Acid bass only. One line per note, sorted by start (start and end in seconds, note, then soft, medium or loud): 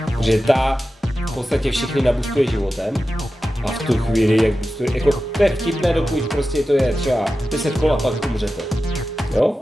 0.07 0.33 A#2 loud
0.31 0.38 G#2 medium
0.44 0.50 A#2 medium
1.03 1.10 A#2 loud
1.16 1.29 F3 medium
1.27 1.34 G#2 medium
1.51 1.58 G#2 medium
1.63 1.70 A#2 medium
1.75 1.85 A#3 medium
1.87 1.97 D#3 medium
1.99 2.06 A#2 loud
2.23 2.33 A#3 medium
2.35 2.39 A#2 medium
2.47 2.57 A#2 medium
2.95 3.02 A#2 loud
3.07 3.21 F3 medium
3.19 3.26 G#2 medium
3.43 3.50 G#2 medium
3.55 3.62 A#2 medium
3.67 3.77 A#3 medium
3.79 3.89 D#3 medium
3.91 4.17 A#2 loud
4.15 4.22 G#2 medium
4.27 4.34 A#2 medium
4.87 4.94 A#2 loud
4.99 5.13 F3 medium
5.11 5.18 G#2 medium
5.35 5.42 G#2 medium
5.48 5.54 A#2 medium
5.59 5.69 A#3 medium
5.72 5.81 D#3 medium
5.83 6.09 A#2 loud
6.07 6.14 G#2 medium
6.20 6.26 A#2 medium
6.79 6.86 A#2 loud
6.92 7.05 F3 medium
7.03 7.10 G#2 medium
7.27 7.34 G#2 medium
7.39 7.46 A#2 medium
7.51 7.61 A#3 medium
7.63 7.73 D#3 medium
7.75 8.01 A#2 loud
7.99 8.06 G#2 medium
8.11 8.18 A#2 medium
8.71 8.78 A#2 loud
8.84 8.97 F3 medium
8.95 9.02 G#2 medium
9.19 9.26 G#2 medium
9.32 9.38 A#2 medium